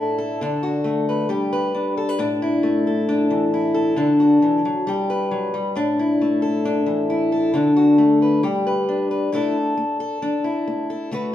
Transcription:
Already playing: steel-string acoustic guitar A2 A3 D4 E4 A4
0.18 steel-string acoustic guitar A4
0.41 steel-string acoustic guitar D3 D4
0.63 steel-string acoustic guitar F#4
0.84 steel-string acoustic guitar A3
1.09 steel-string acoustic guitar B4
1.29 steel-string acoustic guitar G3 G4
1.53 steel-string acoustic guitar B4
1.74 steel-string acoustic guitar D4
1.97 steel-string acoustic guitar A4
2.09 steel-string acoustic guitar B4
2.19 steel-string acoustic guitar A2 D4
2.42 steel-string acoustic guitar E4
2.63 steel-string acoustic guitar A3
2.87 steel-string acoustic guitar A4
3.09 steel-string acoustic guitar D4
3.30 steel-string acoustic guitar E3
3.54 steel-string acoustic guitar E4
3.74 steel-string acoustic guitar A4
3.96 steel-string acoustic guitar D3 D4
4.20 steel-string acoustic guitar F#4
4.42 steel-string acoustic guitar E3
4.65 steel-string acoustic guitar F#3
4.87 steel-string acoustic guitar G3 G4
5.10 steel-string acoustic guitar B4
5.31 steel-string acoustic guitar F#3
5.54 steel-string acoustic guitar G3
5.75 steel-string acoustic guitar A2 D4
5.99 steel-string acoustic guitar E4
6.21 steel-string acoustic guitar A3
6.42 steel-string acoustic guitar A4
6.65 steel-string acoustic guitar D4
6.86 steel-string acoustic guitar E3
7.10 steel-string acoustic guitar E4
7.32 steel-string acoustic guitar A4
7.54 steel-string acoustic guitar D3 D4
7.77 steel-string acoustic guitar F#4
7.98 steel-string acoustic guitar A3
8.22 steel-string acoustic guitar B4
8.43 steel-string acoustic guitar G3 G4
8.67 steel-string acoustic guitar B4
8.89 steel-string acoustic guitar D4
9.11 steel-string acoustic guitar B4
9.32 steel-string acoustic guitar A2 A3 D4 E4 A4
9.77 steel-string acoustic guitar A3
10.00 steel-string acoustic guitar A4
10.22 steel-string acoustic guitar E3 D4
10.44 steel-string acoustic guitar E4
10.68 steel-string acoustic guitar A3
10.90 steel-string acoustic guitar A4
11.11 steel-string acoustic guitar D3 A3 F#4 B4, muted steel-string acoustic guitar stroke

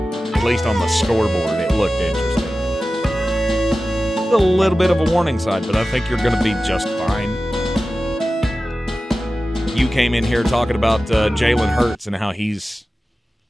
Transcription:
Already playing: steel-string acoustic guitar A2 D3 A3 D4 F#4, upright piano D4 F#4 A4 D5, pedal steel guitar D4 A4 F#5
0.12 steel-string acoustic guitar D4, snare
0.24 snare
0.34 steel-string acoustic guitar E2, analog synth bass E2, pedal steel guitar A4 B4 F#5, harmonica B4, kick, snare
0.54 pedal steel guitar G#4
0.61 pedal steel guitar E5
0.79 steel-string acoustic guitar G#4, harmonica A4, snare
1.02 steel-string acoustic guitar E3 B3, upright piano E4 G#4 B4, harmonica C#5, kick, snare, hi-hat pedal
1.46 steel-string acoustic guitar G#3, harmonica E5, snare
1.58 snare
1.69 analog synth bass B1, steel-string acoustic guitar B2 G#4, harmonica C#5, kick, snare
2.13 steel-string acoustic guitar B3, harmonica B4, snare
2.36 steel-string acoustic guitar E3, upright piano E4 G#4 B4, harmonica C#5, kick, snare, hi-hat pedal
2.81 steel-string acoustic guitar G#3, harmonica B4, snare
2.93 snare
3.04 analog synth bass A1, steel-string acoustic guitar A2, pedal steel guitar G#4 B4 E5, harmonica C#5, kick, snare
3.24 pedal steel guitar A4, snare
3.30 pedal steel guitar C#5
3.48 steel-string acoustic guitar E4, snare
3.71 steel-string acoustic guitar E3 C#4, upright piano E4 A4 C#5, kick, snare, hi-hat pedal
4.16 steel-string acoustic guitar A3, upright piano A5, snare
4.39 analog synth bass E2, steel-string acoustic guitar E2 E4, upright piano F#5, kick, snare
4.62 upright piano E5
4.83 steel-string acoustic guitar C#4, upright piano C#5, snare
5.06 steel-string acoustic guitar E3, upright piano E4 A4 C#5, kick, snare, hi-hat pedal
5.50 steel-string acoustic guitar A3, snare
5.62 snare
5.73 analog synth bass A1, steel-string acoustic guitar A2, pedal steel guitar A4 C#5 E5, kick, snare, crash
6.17 steel-string acoustic guitar E4, harmonica F#5, snare
6.29 snare
6.41 steel-string acoustic guitar E3 C#4, upright piano C#4 A4 B4, kick, snare, hi-hat pedal
6.85 steel-string acoustic guitar B3, harmonica C#5, snare
6.96 snare
7.08 analog synth bass E1, steel-string acoustic guitar E2 E4, harmonica B4, kick, snare
7.52 steel-string acoustic guitar C#4, harmonica B4, snare
7.64 snare
7.75 steel-string acoustic guitar E3, upright piano C#4 A4 B4, harmonica C#5, kick, snare, hi-hat pedal
8.20 steel-string acoustic guitar B3, harmonica E5, snare
8.43 analog synth bass E1, steel-string acoustic guitar E2, pedal steel guitar A4 C#5 E5, kick, snare
8.63 pedal steel guitar G#4
8.69 pedal steel guitar B4
8.87 steel-string acoustic guitar G#4, snare
9.11 analog synth bass A1, steel-string acoustic guitar E3 B3, upright piano E4 G#4 B4, kick, snare, hi-hat pedal
9.55 steel-string acoustic guitar G#3, snare
9.66 snare
9.78 analog synth bass B1, steel-string acoustic guitar B2 G#4, kick, snare
10.22 steel-string acoustic guitar B3, snare
10.34 snare
10.45 analog synth bass C#2, steel-string acoustic guitar E3, upright piano E4 G#4 B4, kick, snare, hi-hat pedal
10.89 steel-string acoustic guitar G#3, snare
11.13 analog synth bass D2, steel-string acoustic guitar D3, pedal steel guitar E4 G#4 B4, kick, snare
11.38 pedal steel guitar D4 F#4 A4
11.56 steel-string acoustic guitar F#4, harmonica F#5, snare
11.80 steel-string acoustic guitar A3 F#4, upright piano D4 F#4 A4, kick, snare, hi-hat pedal

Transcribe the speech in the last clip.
at least on the scoreboard, it looked interesting. It's a little bit of a warning side, but I think you're going to be just fine. You came in here talking about uh, Jalen Hurts and how he's.